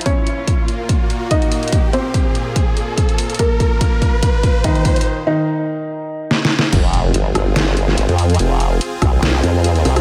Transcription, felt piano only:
X:1
M:4/4
L:1/8
Q:"Swing 16ths" 1/4=144
K:Fm
V:1 name="Felt piano"
[Dd]3 z3 [Ee]2- | [Ee] [Cc]6- [Cc] | [B,B]3 z3 [E,E]2- | [E,E] [E,E]6- [E,E] |
z8 | z8 |]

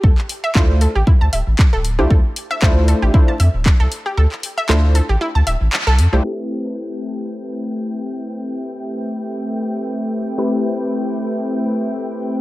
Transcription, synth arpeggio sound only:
X:1
M:4/4
L:1/16
Q:"Swing 16ths" 1/4=116
K:Am
V:1 name="Synth arpeggio sound"
A z2 e A z A G E a e z2 A z G | A z2 e A z A G E a e z2 A z G | A z2 e A z A G E a e z2 A z G | z16 |
z16 | z16 |]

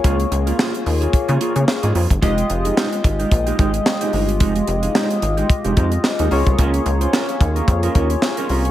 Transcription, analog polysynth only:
X:1
M:4/4
L:1/8
Q:"Swing 16ths" 1/4=110
K:Fm
V:1 name="Analog polysynth"
[B,FAd]6- [B,FAd] z | [A,FGe]8- | [A,FGe]6- [A,FGe] [B,FAd]- | [B,FAd]8 |]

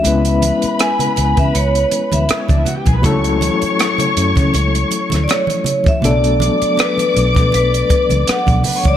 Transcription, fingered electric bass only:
X:1
M:4/4
L:1/16
Q:"Swing 16ths" 1/4=80
K:Bm
V:1 name="Fingered electric bass" clef=bass
C,,3 z3 C,, C, C,,2 z D,, z C,, z B,,, | C,,3 z3 F,, C, C,,2 z D,, z4 | B,,,3 z3 B,,, B,, B,,,2 z C,, z B,,, z C,, |]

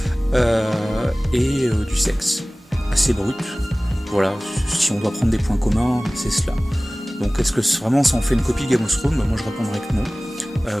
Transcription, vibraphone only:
X:1
M:4/4
L:1/16
Q:"Swing 16ths" 1/4=90
K:Cphr
V:1 name="Vibraphone"
[G,B,CEB]4 [G,B,CEB]8- [G,B,CEB]2 z2 | [F,A,CEA]6 z [F,A,CEA]4- [F,A,CEA] [F,A,CEA]2 [F,A,CEA]2 | [F,A,B,DA]4 [F,A,B,DA]8- [F,A,B,DA]2 z2 | [G,B,CEB]6 z [G,B,CEB]4- [G,B,CEB] [G,B,CEB]2 [G,B,CEB]2 |]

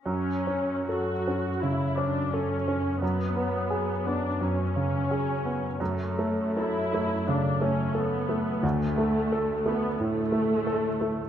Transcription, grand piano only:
X:1
M:4/4
L:1/8
Q:1/4=87
K:F#m
V:1 name="Grand piano"
F,, C A C C, C A C | F,, B, G B, F,, C, G B, | F,, A, A A, C, A, A A, | D,, A, A A, A,, A, A A, |]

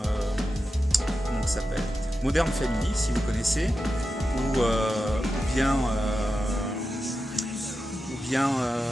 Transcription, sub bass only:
X:1
M:4/4
L:1/16
Q:1/4=173
K:F#m
V:1 name="Sub bass" clef=bass
F,,,6- F,,, z C,,2 F,,,6 | D,,,6 E,,,8- E,,, F,,,- | F,,,2 A,,,12 z2 | E,,,6- E,,, z3 E,,,4 F,,,2- |
F,,,12 z4 | z16 |]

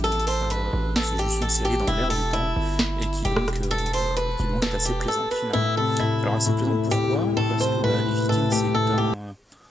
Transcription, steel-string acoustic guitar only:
X:1
M:4/4
L:1/8
Q:1/4=131
K:Am
V:1 name="Steel-string acoustic guitar"
A c B2 A G A G | E A E4 G z | A c B2 A G A B | E A E4 G z |
A c B2 A G A G |]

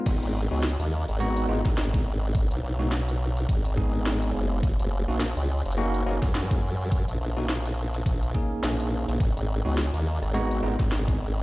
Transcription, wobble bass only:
X:1
M:4/4
L:1/16
Q:"Swing 16ths" 1/4=105
K:G#dor
V:1 name="Wobble bass" clef=bass
G,,, G,,,2 C,,2 D,,2 G,,,3 G,,, G,,,4- G,,,- | G,,, B,,, B,,,6 G,,,6 F,,,2 | F,,, F,,,2 A,,,2 C,,2 F,,,3 F,,, F,,4- F,,- | F,, A,,, A,,,6 A,,,2 z2 A,,,3 A,,, |
G,,, G,,,2 C,,2 D,,2 G,,,3 G,,, G,,,4- G,,, |]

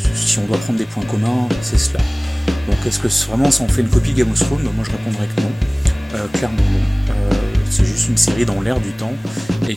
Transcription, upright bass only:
X:1
M:4/4
L:1/8
Q:1/4=124
K:Amix
V:1 name="Upright bass" clef=bass
A,,,4 A,,3 C,, | D,,3 G,,,4 G,,, | A,,,4 A,,3 C,, | D,,3 G,,,4 G,,, |
A,,,4 A,,3 A,,, |]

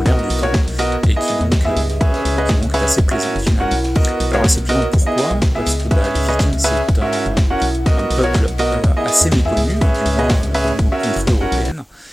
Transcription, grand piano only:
X:1
M:4/4
L:1/16
Q:"Swing 16ths" 1/4=123
K:B
V:1 name="Grand piano"
[B,FAd]3 [B,FAc] z2 [B,FAd] z2 [B,EGd]2 z2 [B,EGe] z2 | [CGBe]3 [CGBd] z2 [CGBe] z2 [CFAe]2 z2 [CFAf] z2 | [B,FAd]3 [B,FAc] z2 [B,FAd] z2 [B,EGd]2 z2 [B,EGe] z2 | [CGBe]3 [CGBd] z2 [CGBe] z2 [CFAe]2 z2 [CFAf] z2 |
[B,FAd]3 [B,FAc] z2 [B,FAd] z2 [B,EGd]2 z2 [B,EGe] z2 | [CGBe]3 [CGBd] z2 [CGBe] z2 [CFAe]2 z2 [CFAf] z2 |]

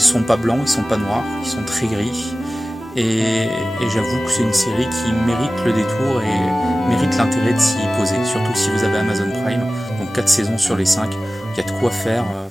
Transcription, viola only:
X:1
M:4/4
L:1/16
Q:1/4=78
K:Em
V:1 name="Viola"
B,2 C D E2 D C B, A, B, C D2 E F | E4 G4 E8 | D2 C6 E2 F2 G4 | z16 |]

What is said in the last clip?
sont pas blancs, ils sont pas noirs, ils sont très gris. Et, j'avoue que c'est une série qui mérite le détour et mérite l'intérêt de s'y poser, surtout si vous avez Amazon Prime, donc 4 saisons sur les 5, il y a de quoi faire, euh,